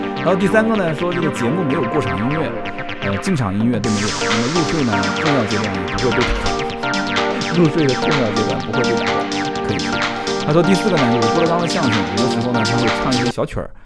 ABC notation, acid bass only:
X:1
M:4/4
L:1/16
Q:"Swing 16ths" 1/4=126
K:Gm
V:1 name="Acid bass" clef=bass
G,, C, G,, G,, B,, G,, G,, C, G,, C, G, G,, B,, G,, G,, C, | G,, C, G,, G,, B,, G,, G,, C, G,, C, F,, G,, z4 | G,, C, G,, G,, B,, G,, G,, C, G,, C, G, G,, B,, G,, G,, C, | G,, C, G,, G,, B,, G,, G,, C, G,, C, G, G,, B,, G,, G,, C, |
G,, C, G,, G,, B,, G,, G,, C, G,, C, G, G,, B,, G,, G,, C, | G,, C, G,, G,, B,, G,, G,, C, G,, C, F,, G,, G,, C, G,, G,, | G,, C, G,, G,, B,, G,, G,, C, G,, C, G, G,, B,, G,, G,, C, |]